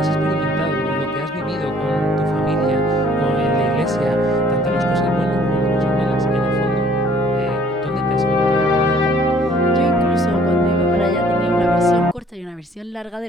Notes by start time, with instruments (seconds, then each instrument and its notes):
Already playing: tuba G#1, trombone D#3, trumpet section D#4, trombone section G4, french horn section C#5
0.55 tuba G1
1.38 tuba G#1, trombone D#3, trumpet section C4, trombone section G#4, french horn section C5
2.22 trumpet section D#4
2.61 trombone C4, trumpet section F4
3.04 trombone A#3, trumpet section D#4
3.83 tuba A#1, trombone G#3, trumpet section C4, trombone section G#4, french horn section C5
4.62 tuba C2, trombone F3, trumpet section F4, trombone section G#4, french horn section C5
5.05 trumpet section D#4
5.43 trombone D#3, trombone section G#4, french horn section C5
6.27 trumpet section G#4
6.67 trumpet section G4
7.05 trumpet section F4
7.48 trumpet section D#4
7.86 tuba C2, trombone D#3, trumpet section G4, trombone section G4, french horn section C5
8.67 tuba D#2
9.08 trombone C4
9.49 tuba F2, trombone A#3, trumpet section F4, trombone section F4, french horn section C5
9.92 trumpet section D#4
10.31 trombone G#3, trombone section F4, trumpet section F4, french horn section C5
10.93 trombone G3
11.13 tuba A#1, trombone F3, trombone section F4, french horn section C#5
11.96 tuba C#2, trumpet section D#4, french horn section C5